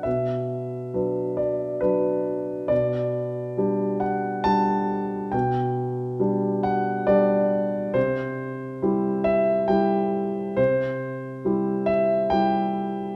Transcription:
\new Staff \with { instrumentName = "Grand piano" } { \time 3/4 \key g \major \tempo 4 = 68 << { e''4. d''8 b'4 | d''4. fis''8 a''4 | g''4. fis''8 d''4 | c''4. e''8 g''4 |
c''4. e''8 g''4 | } \\ { b,4 <fis d' b'>4 <fis d'>4 | b,4 <g d' g'>4 <g d' g'>4 | b,4 <g d' g'>4 <g d' g'>4 | c4 <g e' g'>4 <g e' g'>4 |
c4 <g e' g'>4 <g e' g'>4 | } >> }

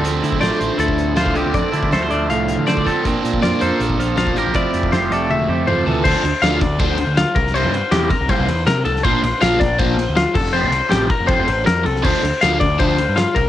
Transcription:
<<
  \new Staff \with { instrumentName = "Clean electric guitar" } { \time 4/4 \key d \minor \tempo 4 = 160 r4 d''8 c''8 a'4 f'8 g'8 | d''4 c''8 d''8 f''4 d''8 a'8 | r4 d''8 c''8 r4 f'8 g'8 | d''4 c''8 d''8 e''4 c''8 a'8 |
c''4 f''8 d''8 c''4 f'8 bes'8 | c''4 g'8 bes'8 c''4 bes'8 a'8 | c''4 f''8 d''8 c''4 f'8 a'8 | c''4 g'8 bes'8 c''4 bes'8 a'8 |
c''4 f''8 d''8 c''4 f'8 bes'8 | }
  \new Staff \with { instrumentName = "Clean electric guitar" } { \time 4/4 \key d \minor << { c'8 e'8 c''4 e'4 c''8 c'8~ | c'8 e'8 a'16 c''4.~ c''16 c''8 c'8 | c'4 f'8 a'4 f'4 bes'8 | e'4 g'8 a'4 g'4. |
r1 | r1 | r1 | r1 |
r1 | } \\ { d4 a4 a,4. d8~ | d4 a4 a,4. d8 | bes,4. bes4 f4. | f4. a4 c8 f8 e8 |
r1 | r1 | r1 | r1 |
r1 | } >> }
  \new Staff \with { instrumentName = "Overdriven electric guitar" } { \time 4/4 \key d \minor <d f a d'>8 <f a d'>8 <d f a d'>8 <f a d'>4. <d f a d'>8 <f a d'>8 | <d f a d'>8 <f a d'>8 <d f a d'>8 <f a d'>4. <d f a d'>8 <f a d'>8 | <bes, f bes d'>8 <f bes d'>8 <bes, f bes d'>8 <f bes d'>4. <bes, f bes d'>8 <f bes d'>8 | <f, c f a c'>8 <f a c'>8 <f, c f a c'>8 <f a c'>4. <c f a c'>8 <f a c'>8 |
<d f a d'>8 r8 <d f a d'>8 r8 <d f a d'>8 r4. | <c g bes e'>8 r8 <c g bes e'>8 r8 <c g bes e'>8 r4. | <bes, f bes d'>8 r8 <bes, f bes d'>8 r8 <bes, f bes d'>8 r4. | <c f a c'>8 r8 <c f a c'>8 r8 <c f a c'>8 r4. |
<d f a d'>8 r8 <d f a d'>8 r8 <d f a d'>8 r4. | }
  \new Staff \with { instrumentName = "Picked electric bass" } { \clef bass \time 4/4 \key d \minor d,8 d8 a,,16 r16 a,,16 r16 d,4. c,16 d,16 | f,16 r16 d8 d,8 d,8 c,8. d16 d8 r8 | bes,,16 r16 bes,8 f,16 r16 f,16 r16 bes,,4. a,,16 bes,,16 | f,,16 r16 f,8 f,,8 f,,8 e,,8 f,8 e,8 d,8 |
d,16 r16 d,16 r16 d,8 d,8 d,8. d,8 r16 c,8~ | c,16 g,8 r16 e,8 r16 c,16 r16 c,16 e,8 c8 c,8 | bes,,16 r16 bes,,16 r16 bes,,8 bes,,8 bes,,8. d,8 r16 f,,8~ | f,,16 c,8 r16 a,,8 r16 f,,16 r16 f,,16 a,,8 f,8 c,8 |
d,16 r16 d,16 r16 d,8 d,8 d,8. g,8 r16 c,8 | }
  \new DrumStaff \with { instrumentName = "Drums" } \drummode { \time 4/4 hh8 hh16 bd16 <hh sn>16 sn16 hh8 hh16 bd16 hh8 <hh sn>16 bd16 hh8 | <hh bd>8 hh16 bd16 <hh sn>8 hh8 hh8 hh8 <hh sn>16 bd16 <hh bd>8 | <hh bd>8 hh16 bd16 <hh sn>8 hh8 hh16 bd16 hh8 <hh sn>16 bd16 hh8 | <hh bd>8 hh16 bd16 <hh sn>8 hh8 tommh4 toml8 tomfh8 |
<cymc bd>8 cymr8 <cymr sn>8 <bd cymr sn>8 <bd cymr>8 cymr8 <cymr sn>8 <bd cymr>16 sn16 | cymr8 cymr8 <cymr sn>8 <bd cymr>8 <bd cymr>8 cymr8 <cymr sn>8 cymr16 sn16 | <bd cymr>8 cymr8 <cymr sn>8 <bd cymr sn>8 <bd cymr>8 cymr8 <cymr sn>8 <cymc bd>16 sn16 | r8 cymr8 <cymr sn>8 <bd cymr>8 <bd cymr>8 cymr8 <cymr sn>8 cymr16 sn16 |
<cymc bd>8 cymr8 <cymr sn>8 <bd cymr>8 <bd cymr>8 cymr8 <cymr sn>8 <bd cymr>8 | }
>>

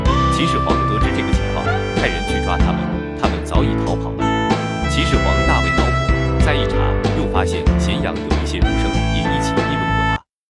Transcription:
<<
  \new Staff \with { instrumentName = "Harmonica" } { \time 4/4 \key c \mixolydian \tempo 4 = 95 d''8 d''4 g''4 g''4.~ | g''8 r2 a'8 g''8 e''8~ | e''2~ e''8 r4. | r4. g''4 a''16 a'16 a'4 | }
  \new Staff \with { instrumentName = "Steel-string acoustic guitar" } { \time 4/4 \key c \mixolydian <c e g c' e'>8 <g c' e'>4 <g c' e'>8 <g b d' a'>8 <b d' a'>8 <g b d' a'>8 <b d' a'>8 | <d f a d' e'>8 <a d' e'>4 <a, e a cis' e'>4 <a cis' e'>8 <e a cis' e'>4 | <c e g c' e'>8 <g c' e'>4. <g b d' a'>8 <b d' a'>8 <g b d' a'>8 <b d' a'>8 | <d f a d' e'>8 <a d' e'>4 <a cis' e'>8 <a, e a cis' e'>8 <a cis' e'>8 <e a cis' e'>4 | }
  \new Staff \with { instrumentName = "Clean electric guitar" } { \clef bass \time 4/4 \key c \mixolydian <c e g>8 <c e>8 <c e>8 <c e g>8 <g b d'>8 <g b d'>8 <g b>8 <g b>8 | <d f a>8 <d f>8 <d f>8 <a, e a>8 <a, e>8 <a, e a>8 <a, e>8 <a, e>8 | <c e g>8 <c e>8 <c e>8 <c e g>8 <g b d'>8 <g b d'>8 <g b>8 <g b>8 | <d f a>8 <d f>8 <d f>8 <a, e a>8 <a, e>8 <a, e a>8 <a, e>8 <a, e>8 | }
  \new Staff \with { instrumentName = "Upright bass" } { \clef bass \time 4/4 \key c \mixolydian c,8 r8 c,8 fis,,8 g,,8 g,,8 g,,8 cis,8 | d,8 d,8 d,8 a,,8 a,,8 a,,8 a,,8 cis,8 | c,8 c,8 c,8 c,8 g,,8 g,,8 g,,8 e,8 | d,8 d,8 d,8 a,,8 a,,8 a,,8 a,,8 a,,8 | }
  \new DrumStaff \with { instrumentName = "Drums" } \drummode { \time 4/4 <cymc bd>4 <hh sn>8 bd8 <hh bd>4 <hh sn>4 | <hh bd>4 <hh sn>8 bd8 hh4 <hh sn>8. sn16 | <hh bd>8. sn16 <hh sn>8 bd8 <hh bd>4 <hh sn>8. sn16 | <hh bd>8. sn16 <hh sn>8 bd8 hh4 <hh sn>4 | }
>>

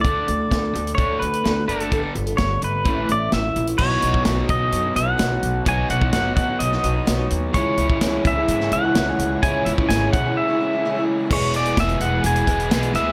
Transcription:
<<
  \new Staff \with { instrumentName = "Pedal steel guitar" } { \time 4/4 \key b \dorian \tempo 4 = 128 d''2 cis''8 b'4 a'8~ | a'8 r8 cis''8 b'4 d''8 e''8. r16 | cis''4 r8 dis''4 fis''4. | gis''8 fis''8 fis''8 fis''8 dis''4. r8 |
cis''4 r8 e''4 fis''4. | gis''8 e''8 gis''8 fis''8 e''4. r8 | cis''8 d''8 e''8 fis''8 gis''4. e''8 | }
  \new Staff \with { instrumentName = "String section" } { \time 4/4 \key b \dorian r1 | r1 | r1 | r1 |
<cis' e' gis' cis''>1~ | <cis' e' gis' cis''>1 | <b e' gis' b'>1 | }
  \new Staff \with { instrumentName = "Steel-string acoustic guitar" } { \time 4/4 \key b \dorian <d d' fis' a'>16 <d' fis' a'>8 <d' fis' a'>16 <d d' fis' a'>8 <d d' fis' a'>8. <d' fis' a'>16 <d d' fis' a'>8 <d d' fis' a'>16 <d' fis' a'>8 <d' fis' a'>16 | <g b d' a'>16 <b d' a'>8 <b d' a'>16 <g b d' a'>8 <g b d' a'>8 <a, a b cis' e'>16 <b cis' e'>16 <a b cis' e'>8 <a, a b cis' e'>16 <b cis' e'>8 <b cis' e'>16 | <b dis' fis' cis''>8 <b dis' fis' cis''>16 <dis' fis' cis''>16 <b dis' fis' cis''>16 <dis' fis' cis''>16 <b dis' fis' cis''>16 <dis' fis' cis''>8 <dis' fis' cis''>16 <b dis' fis' cis''>16 <dis' fis' cis''>16 <b dis' fis' cis''>16 <dis' fis' cis''>8. | <b dis' fis' cis''>8 <b dis' fis' cis''>16 <dis' fis' cis''>16 <b dis' fis' cis''>8 <b dis' fis' cis''>16 <dis' fis' cis''>8 <dis' fis' cis''>16 <b dis' fis' cis''>16 <dis' fis' cis''>16 <b dis' fis' cis''>16 <dis' fis' cis''>8. |
<cis gis cis' e' gis' cis''>8 <cis' e' gis' cis''>16 <cis' e' gis' cis''>16 <cis gis cis' e' gis' cis''>8 <cis' e' gis' cis''>16 <cis' e' gis' cis''>8 <cis' e' gis' cis''>16 <cis' e' gis' cis''>16 <cis' e' gis' cis''>16 <cis gis cis' e' gis' cis''>16 <cis' e' gis' cis''>8. | <cis gis cis' e' gis' cis''>8 <cis' e' gis' cis''>16 <cis' e' gis' cis''>16 <cis gis cis' e' gis' cis''>8 <cis' e' gis' cis''>16 <cis' e' gis' cis''>8 <cis' e' gis' cis''>16 <cis' e' gis' cis''>16 <cis' e' gis' cis''>16 <cis gis cis' e' gis' cis''>16 <cis' e' gis' cis''>8. | <e, b, e gis b gis'>8 <e gis b gis'>16 <e gis b gis'>16 <e, b, e gis b gis'>8 <e gis b gis'>4 <e gis b gis'>8 <e, b, e gis b gis'>8 <e gis b gis'>16 <e gis b gis'>16 | }
  \new Staff \with { instrumentName = "Overdriven electric guitar" } { \clef bass \time 4/4 \key b \dorian <d a d'>8 <d a>8 <d a>8 <d a>8 <d a d'>8 <d a>8 <d a>8 <d a d'>8 | <g, d g>8 <g, d>8 <g, d>8 <g, d>8 <a, e a>8 <a, e>8 <a, e>8 <a, e>8 | <b, fis b dis' fis'>1 | <b, fis b dis' fis'>1 |
<cis e gis cis' e'>1 | <cis e gis cis' e'>1 | <e, b, e gis b gis'>4 <e, b, e gis b gis'>4 <e gis b gis'>8 <e gis b gis'>8 <e gis b gis'>8 <e gis b gis'>8 | }
  \new Staff \with { instrumentName = "Upright bass" } { \clef bass \time 4/4 \key b \dorian d,8 d,8 d,8 d,8 d,8 d,8 d,8 fis,,8 | g,,8 g,,8 g,,8 gis,,8 a,,8 a,,8 a,,8 ais,,8 | b,,8 b,,8 b,,8 b,,8 fis,8 b,,8 b,,8 b,,8 | b,,8 b,,8 fis,,8 a,8 b,,8 b,,8 b,,8 dis,8 |
cis,8 cis,8 cis,8 cis,8 gis,8 cis,8 cis,8 cis,8 | cis,8 cis,8 gis,,8 b,8 r2 | e,,4 e,,8 e,,8 e,,8 e,,8 b,,8 d,8 | }
  \new DrumStaff \with { instrumentName = "Drums" } \drummode { \time 4/4 <hh bd>8 hh8 <hh bd sn>8 hh16 hh16 <hh bd>8 hh16 hh16 <hh sn>8 hh16 hh16 | <hh bd>8 hh16 hh16 <hh bd sn>8 hh8 <hh bd>8 hh8 <hh sn>8 hh16 hh16 | <cymc bd>8 hh16 bd16 <hh sn>8 <hh bd>8 hh8 hh8 <hh sn>8 hh8 | <hh bd>8 hh16 bd16 <hh sn>8 <hh bd>8 hh16 sn16 hh8 <hh sn>8 hh8 |
<hh bd>8 hh16 bd16 <hh sn>8 <hh bd>8 hh16 sn16 hh8 <hh sn>8 hh8 | <hh bd>8 hh16 bd16 <hh sn>8 <hh bd>8 r4 r4 | <cymc bd>16 hh16 hh16 hh16 <hh bd sn>16 hh16 hh8 hh16 hh16 <hh bd>16 hh16 <hh sn>16 hh16 <hh sn>8 | }
>>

